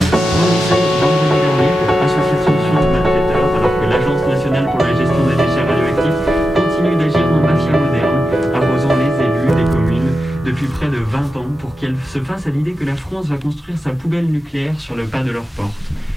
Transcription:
0.00 snare
0.12 A2 E3 F#4 A4 C#5, downlifter
0.42 F#4 A4 C#5
0.71 F#4 A4 C#5
1.01 F#4 A4 C#5
1.30 F#4 A4 C#5
1.58 F#4 A4 C#5
1.88 F#4 A4 C#5
2.17 F#4 A4 C#5
2.46 A2 E3 F#4 A4 C#5
2.75 F#4 A4 C#5
3.05 F#4 A4 C#5
3.34 F#4 A4 C#5
3.64 F#4 A4 B4
3.93 F#4 A4 B4
4.22 C#5
4.52 E5
4.67 F#5
4.79 E2 B2 E4 G#4 D5
5.08 E4 G#4 C#5
5.38 E4 G#4 D5
5.68 E4 G#4 D5
5.97 E4 G#4 B4
6.27 E4 G#4 D5
6.55 E4 G#4 D5
6.84 E4 G#4 D5
7.14 E2 B2 E4 G#4 D5
7.43 E4 G#4 D5
7.73 E4 G#4 D5
8.03 E4 G#4 D5
8.32 E4 G#4 B4
8.61 E4 G#4 D5
8.90 E4 G#4 D5
9.19 E4 G#4 D5
9.47 E2 E4 G#4 B4

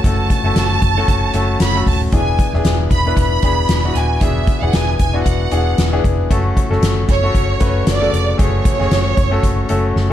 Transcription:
Already playing: A3 C#4 F#4 A4 B4
0.04 F#1 A3 C#4 F#4 A4 A5, kick, closed hi-hat
0.30 kick, closed hi-hat
0.44 F#1 A3 C#4 F#4 A4
0.55 F#1, snare, closed hi-hat
0.82 F#1, kick, closed hi-hat
0.97 A3 C#4 F#4 A4
1.08 F#1, kick, closed hi-hat
1.34 F#1 A3 C#4 F#4 A4, closed hi-hat
1.60 F#1 B5, snare, closed hi-hat
1.74 A3 C#4 F#4 A4
1.86 D#1 A5, kick, open hi-hat
2.12 E1 E3 B3 D4 E4 G#4 G#5, kick, closed hi-hat
2.39 kick, closed hi-hat
2.53 E1 B3 D4 E4 G#4, snare
2.65 E1, snare, closed hi-hat
2.91 E1 B5, kick, closed hi-hat
3.06 B3 D4 E4 B4
3.16 E1 B5, kick, closed hi-hat
3.42 E1 B3 D4 E4 G#4, kick, closed hi-hat
3.69 E1, snare, closed hi-hat
3.84 B3 D4 E4 F#4
3.95 D#1 G#5, closed hi-hat
4.20 E1 E3 B3 D4 E4 G#4 E5, kick, closed hi-hat
4.47 kick, closed hi-hat
4.61 E1 B3 D4 E4 G#4 F#5
4.72 E1 G#5, snare, closed hi-hat
4.98 E1 G#5, kick, closed hi-hat
5.13 B3 D4 E4 F#4
5.24 E1 F#5, kick, closed hi-hat
5.51 E1 B3 D4 E4 G#4, closed hi-hat
5.78 E1, snare, closed hi-hat
5.92 B3 D4 E4 G#4
6.04 F1, kick, closed hi-hat
6.30 F#1 A3 C#4 F#4 A4, kick, closed hi-hat
6.57 kick, closed hi-hat
6.70 F#1 A3 C#4 F#4 A4, snare
6.82 F#1, snare, closed hi-hat
7.08 F#1 C#5, kick, closed hi-hat
7.22 A3 C#4 F#4 A4
7.34 F#1, kick, closed hi-hat
7.60 F#1 A3 C#4 F#4 B4, kick, closed hi-hat
7.87 F#1 D5, snare, closed hi-hat
8.01 C#3 A3 F#4 A4
8.13 F1, closed hi-hat
8.38 F#1 A3 C#4 F#4 G#4 C#5, kick, closed hi-hat
8.65 kick, closed hi-hat
8.79 F#1 A3 C#4 F#4 G#4, snare
8.91 F#1, snare, closed hi-hat
9.17 F#1, kick, closed hi-hat
9.31 A3 C#4 F#4 A4
9.43 F#1, kick, closed hi-hat
9.69 F#1 A3 C#4 F#4 A4, closed hi-hat
9.96 F#1, snare

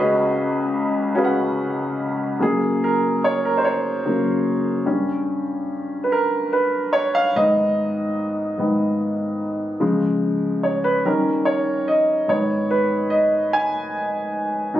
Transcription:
Already playing: C#2 C#3 C#4 F#4 G#4 B4
0.00 D#5
1.15 C#4 F#4 G#4 B4 F5
1.25 F#5
2.39 F#2 C#3 A#3 G#4
2.84 A#4
3.24 C#5
3.45 A#4
3.57 C5
3.64 C#5
4.05 F#2 C#3 A#3
4.86 G2 G3 C#4
6.04 B4
6.12 A#4
6.53 B4
6.93 C#5
7.15 F5
7.36 G#2 D#3 B3 D#5
8.58 G#2 D#3 B3
9.80 C#3 F3 G#3
10.63 C#5
10.84 B4
11.05 D#3 G3 C#4 A#4
11.45 C#5
11.88 D#5
12.28 G#2 D#3 B3 C#5
12.71 B4
13.10 D#5
13.53 G#5
14.74 B2 F#3 D#4

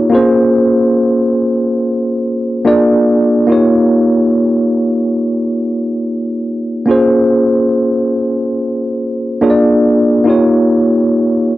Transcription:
Already playing: A#3 D#4 F4 G4 C#5
0.10 A#3 C4 F4 G#4
0.15 C#4 C5
2.65 A#3 D4 F4 G#4 D5
3.47 A#3 D#4 F4
3.51 G4 C#5
6.86 A#3 C#4 F4 G#4
6.91 C5
9.41 A#3 D4 F4 G#4 C#5
9.50 D5
10.24 A#3 D#4 F4
10.28 G4 C#5

